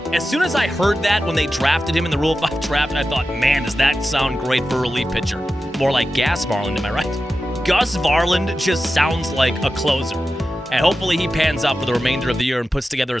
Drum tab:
HH |x-xxx-xxx-xxx-xx|x-xxx-xxx-xxx-xx|x-xxx-xxx-xxx-xx|x-xxx-xxx-xxx-xx|
SD |----o-------o---|----o-------o---|----o-------o---|----o-------o---|
BD |------o---o-----|o-------o-------|--------o-o-----|o-------o-------|

HH |x-xxx-xxx-xxx-xx|x-xxx-xxx-xxx-xx|
SD |----o-------o---|----o-------o---|
BD |------o---o-----|o-------o-------|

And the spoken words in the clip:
As soon as I heard that when they drafted him in the Rule 5 draft, I thought, man, does that sound great for a relief pitcher? More like Gas Varland, am I right? Gus Varland just sounds like a closer. And hopefully he pans out for the remainder of the year and puts together a